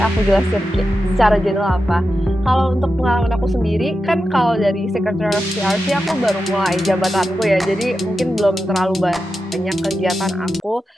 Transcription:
Already playing: 808-style bass E2, synth keys G4, downlifter
0.00 synth keys G3
0.16 808-style bass E1
0.35 808-style bass E2, synth keys F#3 F#4
0.55 synth keys E3 E4
0.74 808-style bass E1, synth keys G3 G4
0.93 808-style bass E1
1.03 synth keys F#3 F#4
1.31 synth keys E3 E4
1.50 synth keys G3 G4
1.69 808-style bass B1
1.88 808-style bass E2, synth keys F#3 F#4
2.07 808-style bass G1, synth keys E3 E4
2.27 808-style bass A1, synth keys G3 G4
2.46 808-style bass E2
2.56 synth keys F#3 F#4
2.84 808-style bass C2, synth keys E3 E4
3.03 808-style bass E2, synth keys G3 G4
3.22 808-style bass A1
3.41 synth keys F#3 F#4
3.60 808-style bass E2, synth keys E3 E4
3.79 synth keys G3 G4
4.09 synth keys F#3 F#4
4.37 synth keys E3 E4
4.56 synth keys G3 G4
4.94 synth keys F#3 F#4
5.13 synth keys E3 E4
5.32 synth keys G3 G4, closed hi-hat, downlifter
5.51 closed hi-hat
5.61 synth keys F#3 F#4
5.70 closed hi-hat
5.89 synth keys E3 E4, closed hi-hat
6.09 synth keys G3 G4, clap, closed hi-hat
6.28 closed hi-hat
6.46 synth keys F#3 F#4, closed hi-hat
6.66 synth keys E3 E4, closed hi-hat
6.72 closed hi-hat
6.79 closed hi-hat
6.85 synth keys G3 G4, closed hi-hat
7.04 open hi-hat
7.14 synth keys F#3 F#4
7.23 closed hi-hat
7.42 synth keys E3 E4, closed hi-hat
7.61 synth keys G3 G4, clap, closed hi-hat
7.81 closed hi-hat
7.99 synth keys F#3 F#4, closed hi-hat
8.19 synth keys E3 E4, closed hi-hat
8.38 synth keys G3 G4, closed hi-hat
8.57 closed hi-hat
8.67 synth keys F#3 F#4
8.76 closed hi-hat
8.95 synth keys E3 E4, closed hi-hat
9.14 synth keys G3 G4, clap, closed hi-hat
9.34 closed hi-hat
9.52 synth keys F#3 F#4, closed hi-hat
9.72 synth keys E3 E4, closed hi-hat
9.78 closed hi-hat
9.84 closed hi-hat
9.91 synth keys G3 G4, closed hi-hat
10.10 open hi-hat
10.20 synth keys F#3 F#4
10.29 closed hi-hat
10.48 synth keys E3 E4, closed hi-hat
10.55 closed hi-hat

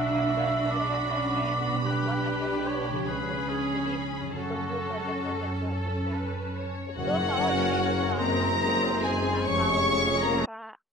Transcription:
Already playing: double bass section B1, harp B2 F#3 F#4 B4, viola section D4, cello section D4, violin section F#4 B5, oboe E5
0.69 viola section D4, oboe D5
1.08 viola section C#4
1.48 viola section B3
1.67 harp B2
1.72 harp G3
1.76 harp D4
1.85 viola section D4, violin section G4, cello section G4, oboe B4
2.67 oboe C#5
2.89 harp C#3
2.93 harp F3
2.98 harp D4
3.03 double bass section C#2, harp B4, violin section B5
3.07 viola section C#4, cello section G#4, violin section G#4, oboe B4
3.49 oboe G#4
4.20 harp F#2
4.24 harp F#3
4.29 harp C#4
4.33 double bass section F#2, viola section C#4, oboe F#4, harp A4, cello section A4, violin section A5
4.37 violin section A4
5.70 violin section A4
6.13 violin section B4
6.56 violin section C#5
6.96 tuba F#1, double bass section F#1, cello section F#2, timpani F#2, harp F#2, french horn section F#3, violin section F#4 F#5, clarinet A#4, oboe C#5, flute F#5
7.36 harp F#3, viola section C#4 A#4
7.76 harp C#4
8.17 double bass section F#1, tuba F#1, cello section F#2, harp F#2, french horn section A#3, viola section C4 G#4, clarinet G#4, violin section A#4 A#5, oboe C5, flute A#5
8.59 harp G#3, viola section C4 G#4
9.04 french horn section G#3, harp C4, violin section G#4 G#5, flute G#5
9.46 tuba F1, double bass section F1, cello section F2, harp F2, french horn section C#4, oboe C#5, violin section C#5 C#6, flute C#6
9.85 harp G#3, viola section C#4 G#4
10.22 french horn section A#3, violin section A#4 A#5, flute A#5

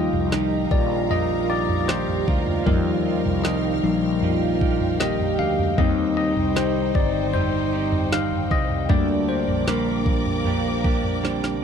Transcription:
Already playing: tine electric piano F3 G3 D#4 D#5 G5, clean electric guitar A#3 D#4 G4, french horn section F4, string section A#4 F5 G5 A#5
0.13 fretless electric bass C2, floor tom
0.32 clean electric guitar D#3 F3 A#3 D#4 G4, french horn section D#4, snare
0.71 fretless electric bass A#1, french horn section F4, tine electric piano D5, kick
1.10 clean electric guitar F3 A#3 D#4 G4, tine electric piano D#5, floor tom
1.50 clean electric guitar A#3 D#4 G4, tine electric piano D5
1.69 floor tom
1.81 tine electric piano D5
1.88 clean electric guitar D#3 F3 A#3 D#4 G4, french horn section G4, tine electric piano C5, snare
2.08 floor tom
2.27 fretless electric bass D2, clean electric guitar A#3 D#4 G4, french horn section F4, kick
2.47 floor tom
2.66 fretless electric bass D#2, clean electric guitar D#3 F3 A#3 D#4 G4, tine electric piano F3 G3 D#4 A#4, string section F6, kick, floor tom
3.05 clean electric guitar A#3 D#4 G4
3.25 fretless electric bass C2, floor tom
3.44 clean electric guitar D#3 F3 A#3 D#4 G4, french horn section D#4, tine electric piano D#5, snare
3.83 fretless electric bass A#1, tine electric piano F3 G3 D#4
4.22 clean electric guitar F3 A#3 D#4 G4, french horn section F4, floor tom
4.61 clean electric guitar A#3 D#4 G4, kick
4.81 floor tom
5.00 clean electric guitar D#3 F3 A#3 D#4 G4, french horn section G4, tine electric piano D#5, snare
5.20 floor tom
5.39 fretless electric bass D2, clean electric guitar A#3 D#4 G4, tine electric piano F5
5.59 floor tom
5.78 fretless electric bass D#2, clean electric guitar D#3 G3 C4 D#4 G4, tine electric piano G3 C4 D#4 D#5, string section D#4 C5, french horn section D#4, kick, floor tom
6.17 clean electric guitar C4 D#4 G4, tine electric piano D#5
6.37 fretless electric bass C2, floor tom
6.56 clean electric guitar D#3 G3 C4 D#4 G4, tine electric piano C5, snare
6.95 fretless electric bass G1, tine electric piano D5, kick
7.34 clean electric guitar G3 C4 D#4 G4, french horn section D#4, tine electric piano C5, floor tom
7.72 clean electric guitar C4 D#4 G4
7.92 floor tom
8.12 clean electric guitar D#3 G3 C4 D#4 G4, tine electric piano F5, snare
8.31 floor tom
8.51 fretless electric bass C2, clean electric guitar C4 D#4 G4, tine electric piano D#5, kick
8.69 floor tom
8.89 fretless electric bass D2, clean electric guitar D3 G3 A#3 D4 G4, tine electric piano G3 A#3 D4 D5, french horn section D4, string section A#4 D5 D6, kick, floor tom
9.28 clean electric guitar A#3 D4 G4, tine electric piano C5
9.48 fretless electric bass A#1, floor tom
9.67 clean electric guitar D3 G3 A#3 D4 G4, french horn section A#3, tine electric piano A#4, snare
10.06 kick
10.26 floor tom
10.45 clean electric guitar G3 A#3 D4 G4, floor tom
10.84 clean electric guitar A#3 D4 G4, kick
11.04 floor tom
11.23 clean electric guitar D3 G3 A#3 D4 G4, french horn section C4, snare
11.44 snare

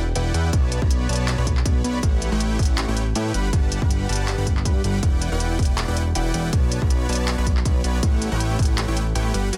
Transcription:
Already playing: analog synth bass E1
0.15 analog synth bass E1, supersaw synth E4 B4 D5 F#5 G5, closed hi-hat
0.34 analog synth bass E2, supersaw synth E4 B4 D5 F#5 G5, closed hi-hat
0.53 analog synth bass B1, supersaw synth B3 B4 C#5 D5, kick, closed hi-hat
0.72 closed hi-hat
0.82 analog synth bass B1, supersaw synth B4 C#5 B5, kick
0.91 closed hi-hat
1.09 analog synth bass B1, supersaw synth B3 B4 C#5 D5 A5, closed hi-hat
1.13 closed hi-hat
1.16 closed hi-hat
1.28 clap, closed hi-hat
1.38 analog synth bass B1, supersaw synth B3 B4 C#5 D5 B5
1.47 kick, closed hi-hat
1.57 clap
1.65 analog synth bass B1, supersaw synth B3 B4 C#5 D5 B5, kick, closed hi-hat
1.84 analog synth bass B1, supersaw synth B3 B4 C#5 D5 B5, closed hi-hat
2.03 analog synth bass A1, supersaw synth A3 G4 B4 F#5, kick, closed hi-hat
2.22 closed hi-hat
2.32 analog synth bass A1, supersaw synth A3 E4 G4 B4 C#5 G5
2.40 closed hi-hat
2.59 analog synth bass A1, supersaw synth A3 E4 G4 B4 C#5 F#5, kick, closed hi-hat
2.63 closed hi-hat
2.65 closed hi-hat
2.78 clap, closed hi-hat
2.88 analog synth bass A1, supersaw synth A3 E4 G4 B4 C#5 G5
2.97 closed hi-hat
3.15 analog synth bass A2, supersaw synth A3 E4 G4 B4 C#5 G5, closed hi-hat
3.34 analog synth bass G1, supersaw synth G3 G4 B4 F#5 B5, closed hi-hat
3.53 analog synth bass G1, supersaw synth G3 G4 B4 F#5 A5, kick, closed hi-hat
3.72 closed hi-hat
3.82 analog synth bass G1, supersaw synth G3 G4 B4 F#5 B5, kick
3.90 closed hi-hat
4.09 analog synth bass G1, supersaw synth G3 G4 B4 F#5 A5, closed hi-hat
4.13 closed hi-hat
4.15 closed hi-hat
4.28 clap, closed hi-hat
4.38 analog synth bass G1, supersaw synth G3 G4 B4 F#5 B5
4.47 kick, closed hi-hat
4.57 clap
4.65 analog synth bass G2, supersaw synth G3 G4 B4 F#5 B5, kick, closed hi-hat
4.84 analog synth bass G1, supersaw synth G3 G4 B4 F#5 B5, closed hi-hat
5.03 analog synth bass E1, supersaw synth E4 B4 D5 F#5 G5, kick, closed hi-hat
5.22 closed hi-hat
5.32 analog synth bass E1, supersaw synth E4 B4 D5 F#5 G5
5.40 closed hi-hat
5.59 analog synth bass E1, supersaw synth E4 B4 D5 F#5 G5, kick, closed hi-hat
5.63 closed hi-hat
5.65 closed hi-hat
5.78 clap, closed hi-hat
5.88 analog synth bass E1, supersaw synth E4 B4 D5 F#5 G5
5.97 closed hi-hat
6.15 analog synth bass E1, supersaw synth E4 B4 D5 F#5 G5, closed hi-hat
6.34 analog synth bass E1, supersaw synth E4 B4 D5 F#5 G5, closed hi-hat
6.53 analog synth bass B1, supersaw synth B3 C#5 D5, kick, closed hi-hat
6.72 closed hi-hat
6.82 analog synth bass B1, supersaw synth B3 B4 C#5 D5 B5, kick
6.90 closed hi-hat
7.09 analog synth bass B1, supersaw synth B3 B4 C#5 D5 A5, closed hi-hat
7.13 closed hi-hat
7.15 closed hi-hat
7.28 clap, closed hi-hat
7.38 analog synth bass B1, supersaw synth B3 B4 C#5 D5 B5
7.47 kick, closed hi-hat
7.57 clap
7.65 analog synth bass B1, supersaw synth B3 B4 C#5 D5 B5, kick, closed hi-hat
7.84 analog synth bass B1, supersaw synth B3 B4 C#5 D5 B5, closed hi-hat
8.03 analog synth bass A1, supersaw synth A3 E4 G4 B4, kick, closed hi-hat
8.22 closed hi-hat
8.32 analog synth bass A1, supersaw synth A3 E4 G4 B4 C#5 G5
8.40 closed hi-hat
8.59 analog synth bass A1, supersaw synth A3 E4 G4 B4 C#5, kick, closed hi-hat
8.63 closed hi-hat
8.65 closed hi-hat
8.78 clap, closed hi-hat
8.88 analog synth bass A1, supersaw synth A3 E4 G4 B4 C#5 G5
8.97 closed hi-hat
9.15 analog synth bass A1, supersaw synth A3 E4 G4 B4 C#5 G5, closed hi-hat
9.34 analog synth bass G1, supersaw synth G3 G4 B4 F#5 B5, closed hi-hat
9.53 supersaw synth G3 G4 B4 F#5 A5, closed hi-hat

